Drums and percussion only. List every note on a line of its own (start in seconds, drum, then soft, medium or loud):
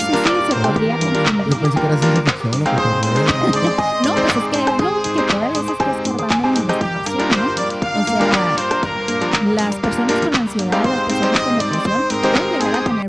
0.00 open hi-hat loud
0.00 high conga medium
0.14 closed hi-hat medium
0.14 low conga medium
0.25 kick loud
0.25 clap loud
0.25 closed hi-hat medium
0.51 open hi-hat loud
0.64 cross-stick medium
0.64 closed hi-hat medium
0.76 kick loud
0.76 closed hi-hat medium
1.01 open hi-hat loud
1.15 closed hi-hat medium
1.26 kick loud
1.26 clap loud
1.26 closed hi-hat medium
1.52 open hi-hat loud
1.65 closed hi-hat medium
1.77 kick loud
1.77 closed hi-hat medium
2.02 open hi-hat loud
2.02 high conga medium
2.16 closed hi-hat medium
2.16 low conga medium
2.27 kick loud
2.27 clap loud
2.27 closed hi-hat medium
2.53 open hi-hat loud
2.66 cross-stick medium
2.66 closed hi-hat medium
2.78 kick loud
2.78 closed hi-hat medium
3.03 open hi-hat loud
3.16 closed hi-hat medium
3.27 kick loud
3.27 clap loud
3.27 closed hi-hat medium
3.53 open hi-hat loud
3.67 closed hi-hat medium
3.79 kick loud
3.79 closed hi-hat medium
4.04 open hi-hat loud
4.04 high conga medium
4.17 closed hi-hat medium
4.17 low conga medium
4.28 kick loud
4.28 clap loud
4.28 closed hi-hat soft
4.54 open hi-hat loud
4.67 cross-stick medium
4.67 closed hi-hat medium
4.79 kick loud
4.79 closed hi-hat soft
5.04 open hi-hat loud
5.18 closed hi-hat medium
5.29 kick loud
5.29 clap loud
5.29 closed hi-hat soft
5.55 open hi-hat loud
5.68 closed hi-hat medium
5.80 kick loud
5.80 closed hi-hat soft
6.05 open hi-hat loud
6.05 high conga medium
6.19 closed hi-hat medium
6.19 low conga medium
6.30 kick loud
6.30 clap loud
6.30 closed hi-hat soft
6.56 open hi-hat loud
6.69 cross-stick medium
6.69 closed hi-hat medium
6.81 kick loud
6.81 closed hi-hat medium
7.06 open hi-hat loud
7.20 closed hi-hat medium
7.31 kick loud
7.31 clap loud
7.31 closed hi-hat soft
7.57 open hi-hat loud
7.70 closed hi-hat medium
7.82 kick loud
7.82 closed hi-hat medium
8.07 open hi-hat loud
8.07 high conga medium
8.20 closed hi-hat medium
8.20 low conga medium
8.32 kick loud
8.32 clap loud
8.32 closed hi-hat soft
8.58 open hi-hat loud
8.71 cross-stick medium
8.71 closed hi-hat medium
8.83 kick loud
8.83 closed hi-hat medium
9.08 open hi-hat loud
9.22 closed hi-hat medium
9.33 kick loud
9.33 clap loud
9.33 closed hi-hat medium
9.59 open hi-hat loud
9.72 closed hi-hat medium
9.84 kick loud
9.84 closed hi-hat medium
10.09 open hi-hat loud
10.09 high conga medium
10.22 closed hi-hat medium
10.22 low conga medium
10.34 kick loud
10.34 clap loud
10.34 closed hi-hat medium
10.59 open hi-hat loud
10.72 cross-stick medium
10.72 closed hi-hat medium
10.84 kick loud
10.84 closed hi-hat medium
11.10 open hi-hat loud
11.23 closed hi-hat medium
11.35 kick loud
11.35 clap loud
11.35 closed hi-hat medium
11.60 open hi-hat loud
11.73 closed hi-hat medium
11.85 kick loud
11.85 closed hi-hat medium
12.10 open hi-hat loud
12.10 high conga medium
12.23 closed hi-hat medium
12.23 low conga medium
12.35 kick loud
12.35 clap loud
12.35 closed hi-hat medium
12.61 open hi-hat loud
12.74 cross-stick medium
12.74 closed hi-hat medium
12.86 kick loud
12.86 closed hi-hat medium